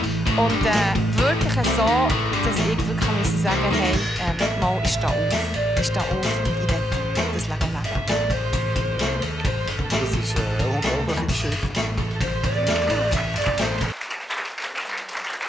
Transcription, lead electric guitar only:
4.40 E5
5.10 D5
5.32 E5
5.56 D5
5.78 C5
6.02 C5
7.86 E5
8.08 D5
8.32 C5
9.23 A4
9.47 C5
9.69 A4
9.92 G4
10.14 A4
11.98 A4
12.22 C5
12.45 D5
13.14 E5
13.38 D5
13.60 C5
13.83 A4

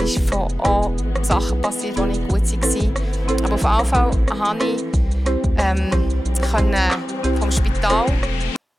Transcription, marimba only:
0.00 B3 E4 G#4 B4
0.64 B3 E4 G#4 B4
1.30 B3 E4 G#4 B4
1.96 B3 E4 G#4 D5
2.62 C4 E4 A4 B4
3.28 C4 E4 A4 C5
3.94 C4 E4 A4 B4
4.60 C4 E4 A4 B4
5.26 C4 E4 G4 C5
5.92 C4 E4 G4 C5
6.57 C4 E4 G4 C5
7.23 C4 E4 G4 C5
7.89 C4 F4 A4 C5

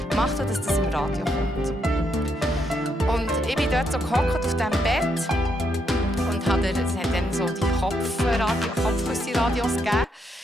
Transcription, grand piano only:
Already playing: C5
0.10 D5
0.68 D5
1.26 F5
1.83 E5
2.41 D5
2.70 E5
3.28 C5
3.56 D5
4.14 B4
4.72 D5
5.00 E5
5.29 G5

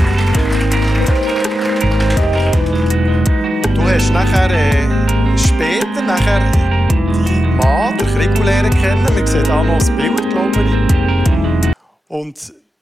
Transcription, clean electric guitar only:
Already playing: G3 B3 A4
0.00 F#4
0.17 A4
0.36 G#3
0.55 C4
0.73 A#4
0.91 C4
1.09 G4
1.27 A#4
1.44 G#3
1.63 C4
1.81 A#4
1.99 C4
2.17 G4
2.35 A#4
2.54 E3
2.73 G#3
2.90 F#4
3.08 G#3
3.26 D#4
3.44 F#4
3.63 G3
3.81 B3
3.99 A4
4.18 B3
4.36 F#4
4.54 A4
4.71 G#3
4.90 C4
5.08 A#4
5.26 C4
5.44 G4
5.62 A#4
5.80 G#3
5.98 C4
6.17 A#4
6.36 C4
6.53 G4
6.71 A#4
6.89 E3
7.08 G#3
7.26 F#4
7.44 G#3
7.63 D#4
7.81 F#4
7.99 G3
8.18 B3
8.35 A4
8.54 B3
8.72 F#4
8.91 A4
9.09 G#3
9.27 C4
9.45 A#4
9.63 C4
9.81 G4
9.99 A#4
10.18 G#3
10.36 C4
10.54 A#4
10.72 C4
10.90 G4
11.08 A#4
11.26 E3
11.44 G#3
11.63 F#4

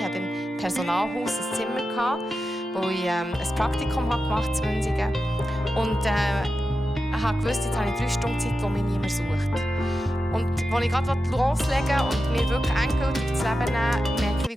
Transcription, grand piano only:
Already playing: A#2 A#3 F4 D5
1.26 A3 F4 C5
1.51 A3 F4 C5
3.32 C3 G3 D#4 C5
3.58 D#3 D#4 C5
5.39 C3 G#3 D#4 C5
5.65 G#3 D#4 C5
7.45 A#2 A#3 F4 D5
7.72 A#3 F4 G#4
9.52 A3 F4 C5
9.78 A3 F4 G4
11.60 C3 G3 D#4 C5
13.39 G3 D#4 F4
13.66 C3 G#3 D#4 C5

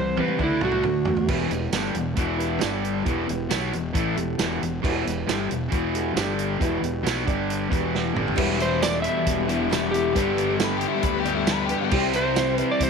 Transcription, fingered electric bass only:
Already playing: C2
0.40 D2
0.61 C2
0.84 D2
1.07 E2
1.29 E1
1.50 E1
1.72 G1
1.94 E1
2.17 E1
2.62 G1
3.07 E1
3.29 E1
3.52 B1
3.74 E1
3.95 A1
4.16 E1
4.40 E1
4.63 E1
4.84 E1
5.07 E1
5.29 G1
5.52 E1
5.73 E1
6.16 G1
6.61 E1
6.82 E1
7.04 B1
7.28 G1
7.72 E1
8.16 G1
8.38 E1
9.26 E1
10.16 G1
11.03 D2
11.93 C2
12.81 C2

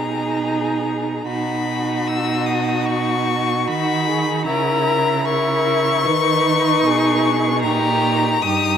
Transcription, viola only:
Already playing: D#4
1.27 D#4
3.67 D#4
4.46 E4
5.26 E4
6.06 D#4
7.63 D#4
8.43 D#4

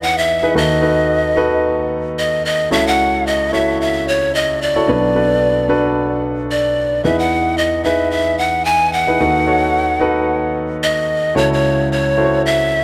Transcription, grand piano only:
Already playing: E2 E3 D#4 E4 G#4 B4
0.42 D#4 E4 G#4 B4
0.54 D#2 D#3 D#4 F#4 A4 B4
0.81 D#4 F#4 A4 B4
1.36 D#4 F#4 A4 B4
2.71 C#2 C#3 E4 F#4 A4 C#5
3.52 E4 F#4 A4 C#5
4.75 E4 F#4 A4 C#5
4.88 B1 B2 D4 F#4 A4 B4
5.14 D4 F#4 A4 B4
5.68 D4 F#4 A4 B4
7.04 E2 E3 D#4 E4 G#4 B4
7.85 D#4 E4 G#4 B4
9.07 D#4 E4 G#4 B4
9.20 D#2 D#3 D#4 F#4 A4 B4
9.46 D#4 F#4 A4 C#5
10.00 D#4 F#4 A4 B4
11.35 C#2 C#3 E4 F#4 A4 C#5
12.17 E4 F#4 A4 C5
12.24 C#5

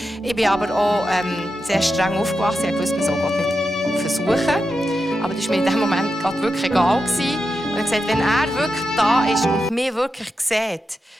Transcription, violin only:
0.44 A4
1.74 C#5
3.00 D5
4.29 C#5
4.71 B4
5.12 A4
6.73 G#4
8.13 A4
9.43 B4

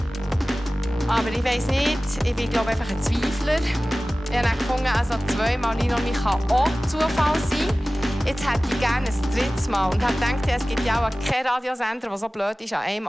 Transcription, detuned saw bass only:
Already playing: G1
0.83 A#1
1.35 A1
1.86 G1
2.20 G1
2.72 G1
3.58 A#1
4.09 G1
4.95 G1
5.46 G1
6.32 A#1
6.83 A1
7.18 G1
7.52 G1
7.69 G1
8.21 G1
9.06 A#1
9.58 G1
10.43 G1
10.95 G1

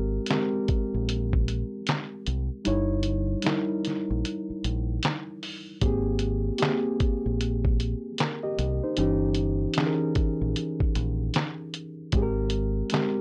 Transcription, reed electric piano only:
Already playing: G#3 C4 G4 A#4
0.30 G#3 C4 G4 A#4
2.65 G3 D#4 E4 C#5
3.44 G3 D#4 E4 A#4
5.82 A#3 C4 G4 G#4
6.59 A#3 C4 G4 G#4
8.20 A#4
8.43 G4 D#5
8.84 D#4 C5
8.97 E3 C#4 D#4 G4
9.77 E3 C#4 D#4 G#4
9.87 A#4
12.13 G#3 C4 G4 G#4
12.22 A#4
12.92 G#3 C4 G4 A#4

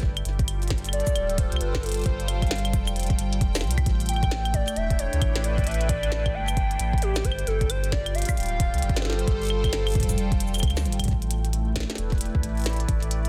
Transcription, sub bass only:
0.03 G1
0.25 G1
1.16 D1
1.52 C2
1.61 G1
2.06 G1
2.73 F1
3.19 G1
3.41 F1
3.64 C2
3.86 A1
4.76 E1
5.13 D2
5.22 A1
5.67 A1
6.34 G1
6.79 A1
7.25 G1
7.47 G1
8.37 D1
8.74 C2
8.82 G1
9.28 G1
9.95 F1
10.63 D2
10.85 G1
11.08 A1
11.98 E1
12.35 D2
12.43 A1
12.88 A1

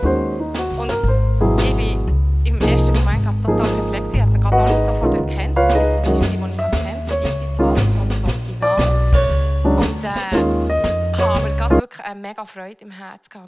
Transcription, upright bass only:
0.03 D#2
0.71 C#2
0.88 G1
1.03 G#1
2.07 C#2
2.60 C2
3.11 G#1
4.14 G#1
5.00 B1
5.18 C#2
6.21 F#2
6.73 D#2
7.24 C#2
7.75 G#1
8.26 A#1
8.77 B1
9.29 C#2
9.81 D2
10.15 muted upright bass stroke
10.32 D#2
10.84 F2
11.35 C#2

